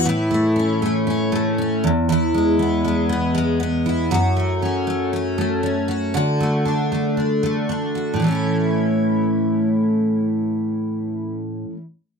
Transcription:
X:1
M:4/4
L:1/8
Q:"Swing 16ths" 1/4=118
K:A
V:1 name="Steel-string acoustic guitar"
[A,,E] A, C A, C A, C E,, | [E,,E] G, B, G, B, G, B, E | [F,,F] A, C A, C A, C F | [D,F] A, D A, D A, D F |
[A,,E,A,CE]8- | [A,,E,A,CE]8 |]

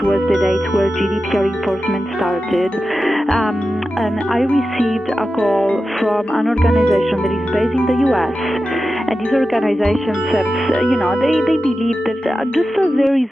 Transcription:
X:1
M:11/8
L:1/8
Q:1/4=101
K:Em
V:1 name="Crotales"
e' f'4 z6 | z8 z3 | z8 z3 | z e'4 z6 |]
V:2 name="Flugelhorn"
B2 A2 G2 A F2 G G | F2 E G F2 E4 z | B2 A2 G2 A F2 G G | A3 B4 z4 |]
V:3 name="Marimba"
B, F B, F B, A B, G A, A D | C F B, F B, A C A A, A D | B, F B, F B, A B, G A, A D | C F B, F B, A C A A, A D |]
V:4 name="Upright bass" clef=bass
E,,8- E,,3 | F,,8- F,,3 | E,,8- E,,3 | F,,8- F,,3 |]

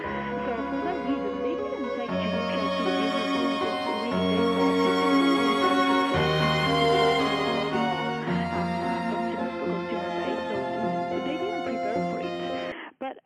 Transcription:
X:1
M:4/4
L:1/16
Q:1/4=58
K:Gblyd
V:1 name="Violin"
f8 z2 d'4 c'2 | [K:Fphr] d'8 c'6 b2 | b4 =a8 z2 c2 |]
V:2 name="Violin"
d4 _c2 d2 e8 | [K:Fphr] d2 B2 d4 e2 f2 e2 g2 | f4 c2 e2 f2 g2 f2 e2 |]
V:3 name="Viola"
_c4 d12 | [K:Fphr] B4 A2 G2 G2 B2 A2 G2 | F16 |]
V:4 name="Grand piano"
D,, _C D A D C A _c G,, B, D G D B, G B | [K:Fphr] G,, B, D G D B, G B E,, B, D G D B, G B | F,, F, C F C F, F C C, F, C F C F, F C |]
V:5 name="Cello"
F,8 z2 D4 C2 | [K:Fphr] D8 C6 B,2 | B,4 =A,8 z2 C2 |]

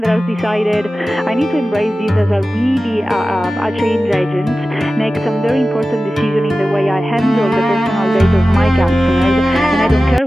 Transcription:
X:1
M:6/8
L:1/8
Q:3/8=59
K:F
V:1 name="Steel-string acoustic guitar"
F, G C A G A | G,, D B, B D B | D, E D A E A | D, F2 A F A |
[F,G] C F C F G |]
V:2 name="Cello"
z6 | z6 | z6 | z3 A, B, A,- |
A, C C2 D C |]
V:3 name="Fingered electric bass" clef=bass
z6 | z6 | z6 | z6 |
F,,,4- F,,, D,, |]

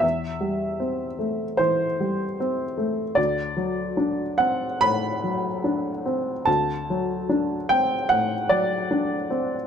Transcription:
X:1
M:4/4
L:1/8
Q:1/4=74
K:Dmix
V:1 name="Upright piano"
e4 c2 z2 | d3 f b4 | a3 g f d3 |]
V:2 name="Upright piano" clef=bass
E,, G, C A, E, G, C A, | D,, F, D C A,, F, D C | D,, F, D C A,, F, D C |]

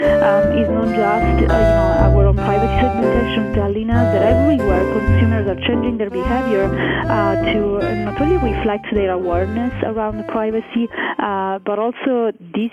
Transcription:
X:1
M:4/4
L:1/8
Q:"Swing" 1/4=155
K:Dphr
V:1 name="Flute"
d3 z f3 =e- | =e3 z g3 c- | c3 z =e3 c- | c6 z c- |
c3 z =e3 z | f g4 z2 c- | c3 z =e2 g c'- | c'6 z2 |]
V:2 name="Grand piano"
z3 [=B,=EAc] z2 [=E,B,EG]2- | [=E,=B,=EG] z [A,DG=B] z4 [G,CFA] | z4 z [G,CFA] z2 | [A,DG=B] z4 [A,DGB] z2 |
z2 [F,=B,=EG]3 z [F,B,EG]2- | [F,=B,=EG] z2 [A,DG=B] z2 [_A,_D^F_B] [G,C=F=A]- | [G,CFA] z4 z [^F,=B,=E_A] [G,C=F=A]- | [G,CFA] z2 [A,DG=B] z3 [A,DGB] |]
V:3 name="Tenor saxophone"
D,3 z F,3 =E,- | =E,3 z G,3 C,- | C,3 z =E,3 C,- | C,6 z C- |
C3 z =E3 z | F G4 z2 C- | C3 z =E2 G c- | c6 z2 |]
V:4 name="Upright bass" clef=bass
D,,2 =E,,2 D,,2 C,,2 | A,,,2 =B,,,2 C,,2 =E,, z | D,,2 F,, z G,,2 F,,2 | D,,2 ^F,,2 =F,,2 =E,,2 |
D,,2 C,,2 A,,,2 F,,,2 | A,,,2 C,,2 D,,2 =E,,2 | F,,2 G,, z A,, z =E,, z | F,,2 G,, z F,,2 =E,,2 |]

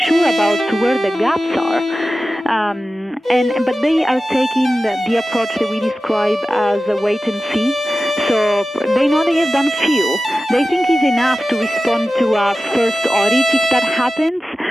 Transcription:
X:1
M:3/4
L:1/16
Q:1/4=64
K:Em
V:1 name="Violin"
[Ee]2 G2 E6 z2 | [K:Dmix] B c d f a2 g f e2 d c | d2 B c d8 | c d e2 b2 a g f2 e d |
e d c d e8 |]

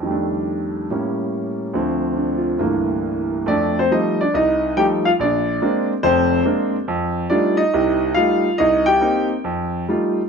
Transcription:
X:1
M:4/4
L:1/16
Q:"Swing" 1/4=140
K:Fmix
V:1 name="Grand piano"
z16 | z4 D2 F3 z6 z | [Dd]2 [Cc]2 e2 [Dd]2 [Ee]4 [Gg]2 [Ff]2 | [Dd]6 z2 [Cc]4 z4 |
z4 [Dd]2 [Ee]6 [Ff]4 | [Ee]2 [Gg]4 z8 z2 |]
V:2 name="Grand piano" clef=bass
[F,,E,G,A,D]8 [A,,G,B,^C]8 | [D,,D,F,C]8 [C,,G,,D,=E,A,B,]8 | [F,,A,]4 [F,G,A,E]2 z2 C,,4 [F,G,A,E]2 z2 | B,,,4 [_A,B,CD]2 z2 [F,,,F,,]4 [A,B,CD]2 z2 |
F,,4 [G,A,EF]2 z2 [C,,C,]4 [G,A,E]2 z2 | C,,4 [B,CE]2 z2 F,,4 [G,A,EF]2 z2 |]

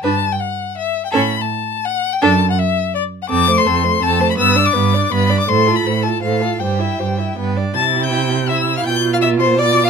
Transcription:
X:1
M:3/4
L:1/16
Q:1/4=164
K:D
V:1 name="Violin"
a3 g f4 e3 g | b3 a4- a f3 g | a3 f e4 d3 f | [K:C] d'3 c'4- c' a3 b |
e'3 d'4- d' b3 d' | c'3 b3 a2 f4 | g8- g2 z2 | a'3 g'4- g' e'3 f' |
g'3 f' e'2 c'2 d'3 z |]
V:2 name="Violin"
B2 z8 z2 | A2 z8 z2 | A2 z8 z2 | [K:C] A2 c2 A2 c2 A2 c2 |
B2 d2 B2 d2 B2 d2 | c2 A2 c2 A2 c2 A2 | c2 e2 c2 e2 B2 d2 | a3 g4- g e3 f |
g3 f e2 c2 d3 f |]
V:3 name="Viola"
D2 z8 z2 | C2 z8 z2 | D2 z8 z2 | [K:C] C2 A,2 C2 A,2 C2 A,2 |
B,2 D2 B,2 D2 B,2 D2 | A2 F2 A2 F2 A2 F2 | G2 E2 G2 E2 B,2 D2 | E8 E4 |
F8 F4 |]
V:4 name="Cello" clef=bass
G,,4 z8 | A,,4 z8 | F,,4 z8 | [K:C] F,,4 F,,4 F,,4 |
G,,4 G,,4 G,,4 | A,,4 A,,4 A,,4 | G,,4 G,,4 G,,4 | C,12 |
B,,12 |]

